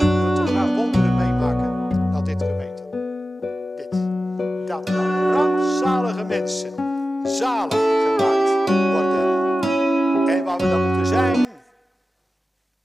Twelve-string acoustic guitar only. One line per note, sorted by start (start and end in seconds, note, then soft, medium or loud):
0.00 0.46 D4 medium
0.46 0.94 B3 medium
0.93 2.41 F#3 medium
4.87 6.25 D4 medium
7.71 8.15 E4 medium
8.19 8.67 E4 medium
8.67 9.61 C#4 medium
9.63 10.37 C#4 medium
10.60 11.34 C#4 medium
11.34 11.45 B3 medium